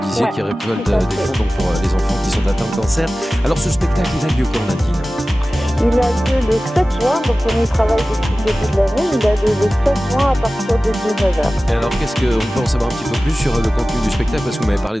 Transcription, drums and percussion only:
0.61 clap
0.86 kick, closed hi-hat, mid tom, cabasa
1.00 closed hi-hat, muted conga, high conga, cabasa
1.11 open hi-hat
1.24 low conga, cabasa
1.35 kick, clap, closed hi-hat, cabasa
1.50 closed hi-hat, cabasa
1.58 open hi-hat, low conga
1.74 muted conga, cabasa
1.84 kick, closed hi-hat, high conga, cabasa
1.99 closed hi-hat, cabasa
2.09 open hi-hat, muted conga, high conga
2.24 closed hi-hat, high conga, cabasa
2.34 kick, clap, closed hi-hat, cabasa
2.48 closed hi-hat, cabasa
2.58 open hi-hat, muted conga, high conga, low conga
2.73 cabasa
2.83 kick, closed hi-hat, mid tom, cabasa
2.97 closed hi-hat, muted conga, high conga, cabasa
3.07 open hi-hat
3.22 cabasa
3.32 kick, clap, closed hi-hat, muted conga, cabasa
3.46 closed hi-hat, cabasa
3.56 open hi-hat, low conga
3.71 kick, muted conga, cabasa
3.80 kick, closed hi-hat, high conga, cabasa
3.96 closed hi-hat, cabasa
4.06 clap, open hi-hat, muted conga, low conga
4.20 closed hi-hat, cabasa
4.30 kick, clap, closed hi-hat, mid tom, high conga, cabasa
4.45 closed hi-hat, cabasa
4.55 clap, mid tom, open hi-hat, muted conga
4.69 low conga, cabasa
4.79 kick, closed hi-hat, mid tom, cabasa
4.94 closed hi-hat, muted conga, high conga, cabasa
5.04 open hi-hat
5.18 low conga, cabasa
5.29 kick, clap, closed hi-hat, muted conga, cabasa
5.43 closed hi-hat, cabasa
5.53 open hi-hat, low conga
5.68 muted conga, cabasa
5.77 kick, closed hi-hat, high conga, cabasa
5.92 closed hi-hat, cabasa
6.02 open hi-hat, muted conga, high conga
6.17 closed hi-hat, high conga, cabasa
6.27 kick, clap, closed hi-hat, cabasa
6.41 closed hi-hat, cabasa
6.51 open hi-hat, muted conga, high conga, low conga
6.67 cabasa
6.76 kick, closed hi-hat, mid tom, cabasa
6.90 closed hi-hat, muted conga, high conga, cabasa
7.01 open hi-hat
7.16 cabasa
7.24 kick, clap, closed hi-hat, muted conga, cabasa
7.40 closed hi-hat, cabasa
7.50 clap, open hi-hat, low conga
7.64 kick, muted conga, cabasa
7.74 kick, closed hi-hat, high conga, cabasa
7.89 closed hi-hat, cabasa
7.99 clap, open hi-hat, muted conga, low conga
8.14 closed hi-hat, cabasa
8.24 kick, clap, closed hi-hat, mid tom, high conga, cabasa
8.39 closed hi-hat, cabasa
8.48 clap, mid tom, open hi-hat, muted conga
8.64 low conga, cabasa
8.73 kick, closed hi-hat, mid tom, cabasa
8.87 closed hi-hat, muted conga, high conga, cabasa
8.97 open hi-hat
9.11 low conga, cabasa
9.22 kick, clap, closed hi-hat, muted conga, cabasa
9.37 closed hi-hat, cabasa
9.47 open hi-hat, low conga
9.61 muted conga, cabasa
9.71 kick, closed hi-hat, high conga, cabasa
9.86 closed hi-hat, cabasa
9.95 open hi-hat, muted conga, high conga
10.10 closed hi-hat, high conga, cabasa
10.20 kick, clap, closed hi-hat, cabasa
10.35 closed hi-hat, cabasa
10.44 open hi-hat, muted conga, high conga, low conga
10.60 cabasa
10.69 kick, closed hi-hat, mid tom, cabasa
10.84 closed hi-hat, muted conga, high conga, cabasa
10.94 open hi-hat
11.09 cabasa
11.19 kick, clap, closed hi-hat, muted conga, cabasa
11.33 closed hi-hat, cabasa
11.43 open hi-hat, low conga
11.58 kick, muted conga, cabasa
11.68 kick, closed hi-hat, high conga, cabasa
11.82 closed hi-hat, cabasa
11.92 clap, open hi-hat, muted conga, low conga
12.07 closed hi-hat, cabasa
12.17 kick, clap, closed hi-hat, mid tom, high conga, cabasa
12.31 closed hi-hat, cabasa
12.41 clap, mid tom, open hi-hat, muted conga
12.56 low conga, cabasa
12.66 kick, closed hi-hat, mid tom, cabasa
12.80 closed hi-hat, muted conga, high conga, cabasa
12.90 open hi-hat
13.05 low conga, cabasa
13.15 kick, clap, closed hi-hat, muted conga, cabasa
13.29 closed hi-hat, cabasa
13.39 open hi-hat, low conga
13.54 muted conga, cabasa
13.64 kick, closed hi-hat, high conga, cabasa
13.79 closed hi-hat, cabasa
13.89 open hi-hat, muted conga, high conga
14.03 closed hi-hat, high conga, cabasa
14.13 kick, clap, closed hi-hat, cabasa
14.28 closed hi-hat, cabasa
14.38 open hi-hat, muted conga, high conga, low conga
14.53 cabasa
14.62 kick, closed hi-hat, mid tom, cabasa
14.77 closed hi-hat, muted conga, high conga, cabasa

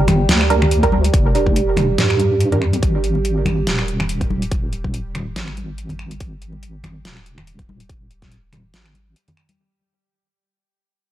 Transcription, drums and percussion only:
0.08 finger snap, closed hi-hat, high conga, low conga
0.29 snare, closed hi-hat
0.41 finger snap
0.50 closed hi-hat
0.62 finger snap, low conga
0.71 closed hi-hat
0.83 kick, closed hi-hat
0.92 high conga
1.04 closed hi-hat
1.14 kick, closed hi-hat
1.35 closed hi-hat
1.46 kick, high conga
1.56 closed hi-hat
1.77 finger snap, closed hi-hat, high conga, low conga
1.98 snare, closed hi-hat
2.10 finger snap
2.20 closed hi-hat, high conga
2.41 closed hi-hat
2.52 closed hi-hat, low conga
2.62 finger snap
2.73 closed hi-hat, high conga
2.83 kick, closed hi-hat
3.04 closed hi-hat
3.15 high conga
3.25 closed hi-hat
3.46 finger snap, closed hi-hat, high conga, low conga
3.67 snare, closed hi-hat
3.79 finger snap
3.88 closed hi-hat
4.00 finger snap, low conga
4.09 closed hi-hat
4.21 kick, closed hi-hat
4.30 high conga
4.42 closed hi-hat
4.52 kick, closed hi-hat
4.73 closed hi-hat
4.84 kick, high conga
4.94 closed hi-hat
5.15 finger snap, closed hi-hat, high conga, low conga
5.36 snare, closed hi-hat
5.48 finger snap
5.57 closed hi-hat, high conga
5.78 closed hi-hat
5.89 closed hi-hat, low conga
5.99 finger snap
6.11 closed hi-hat, high conga
6.20 kick, closed hi-hat
6.42 closed hi-hat
6.53 high conga
6.63 closed hi-hat
6.84 finger snap, closed hi-hat, high conga, low conga
7.05 snare, closed hi-hat
7.17 finger snap
7.26 closed hi-hat
7.38 finger snap, low conga
7.47 closed hi-hat
7.59 kick, closed hi-hat
7.69 high conga
7.80 closed hi-hat
7.89 kick, closed hi-hat
8.11 closed hi-hat
8.22 kick, snare, closed hi-hat, high conga
8.32 closed hi-hat
8.52 finger snap, closed hi-hat, high conga, low conga
8.74 snare, closed hi-hat
8.86 finger snap
8.94 closed hi-hat, high conga
9.16 closed hi-hat
9.28 closed hi-hat, low conga
9.37 finger snap
9.49 closed hi-hat, high conga

